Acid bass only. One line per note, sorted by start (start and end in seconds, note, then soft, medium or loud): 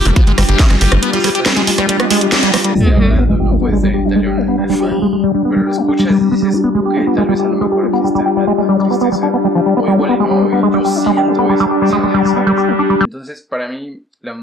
0.05 0.11 G#3 medium
0.16 0.24 B3 medium
0.27 0.32 G#3 loud
0.38 0.43 G3 loud
0.49 0.61 G4 medium
0.59 0.63 D4 medium
0.70 0.76 G#3 loud
0.81 0.93 G4 medium
0.92 0.97 G#3 medium
1.03 1.11 B3 medium
1.13 1.19 G3 medium
1.24 1.30 G3 loud
1.35 1.40 G4 medium
1.46 1.54 G3 medium
1.57 1.62 G#3 loud
1.67 1.71 G#3 medium
1.78 1.86 G3 loud
1.89 1.97 G3 medium
2.00 2.05 B3 medium
2.10 2.23 G#3 loud
2.21 2.27 G3 loud
2.32 2.37 G4 medium
2.43 2.51 G3 loud
2.54 2.57 G3 loud
2.64 2.73 G3 medium
2.75 2.83 G3 medium
2.86 2.89 B3 loud
2.97 3.09 G3 loud
3.08 3.16 G4 loud
3.18 3.24 B3 loud
3.29 3.35 G#3 loud
3.40 3.52 G4 medium
3.51 3.56 G#3 medium
3.62 3.70 B3 medium
3.72 3.78 G#3 loud
3.83 3.89 G3 loud
3.94 4.06 G4 medium
4.05 4.08 D4 medium
4.16 4.21 G#3 loud
4.26 4.39 G4 medium
4.37 4.43 G#3 medium
4.48 4.56 B3 medium
4.59 4.64 G3 medium
4.69 4.75 G3 loud
4.80 4.86 G4 medium
4.91 4.99 G3 medium
5.02 5.07 G#3 loud
5.13 5.16 G#3 medium
5.23 5.32 G3 loud
5.34 5.42 G3 medium
5.45 5.50 B3 medium
5.56 5.61 G3 loud
5.67 5.79 G4 medium
5.77 5.83 G#3 medium
5.88 5.91 D4 medium
5.99 6.04 G3 medium
6.10 6.18 G3 loud
6.21 6.29 G3 medium
6.31 6.35 B3 loud
6.42 6.54 G3 loud
6.53 6.61 G4 loud
6.64 6.69 B3 loud
6.75 6.80 G#3 loud
6.85 6.98 G4 medium
6.96 7.02 G#3 medium
7.07 7.15 B3 medium
7.18 7.23 G#3 loud
7.29 7.34 G3 loud
7.39 7.52 G4 medium
7.50 7.53 D4 medium
7.61 7.66 G#3 loud
7.72 7.84 G4 medium
7.82 7.88 G#3 medium
7.93 8.01 B3 medium
8.04 8.09 G3 medium
8.15 8.20 G3 loud
8.26 8.31 G4 medium
8.36 8.45 G3 medium
8.47 8.53 G#3 loud
8.58 8.61 G#3 medium
8.69 8.77 G3 loud
8.80 8.88 G3 medium
8.90 8.96 B3 medium
9.01 9.09 B3 loud
9.12 9.15 G3 loud
9.23 9.28 D4 medium
9.34 9.37 B3 medium
9.44 9.48 G3 medium
9.55 9.61 F3 medium
9.66 9.74 G3 medium
9.77 9.80 B3 loud
9.88 10.00 G3 loud
9.98 10.06 G4 loud
10.09 10.14 B3 loud
10.20 10.25 G#3 loud
10.31 10.43 G3 medium
10.41 10.47 G#3 medium
10.52 10.60 B3 medium
10.63 10.68 G#3 loud
10.74 10.79 G3 loud
10.85 10.97 G4 medium
10.95 10.99 D4 medium
11.06 11.12 G#3 loud
11.17 11.29 G4 medium
11.28 11.33 G#3 medium
11.39 11.47 B3 medium
11.49 11.55 G3 medium
11.60 11.66 G3 loud
11.71 11.76 G4 medium
11.82 11.90 G3 medium
11.93 11.98 G#3 loud
12.03 12.07 G#3 medium
12.14 12.22 G3 loud
12.25 12.33 G3 medium
12.36 12.41 B3 medium
12.46 12.52 G3 loud
12.57 12.70 G4 medium
12.68 12.73 G#3 medium
12.79 12.82 D4 medium
12.90 12.95 G3 medium
13.00 13.05 G3 loud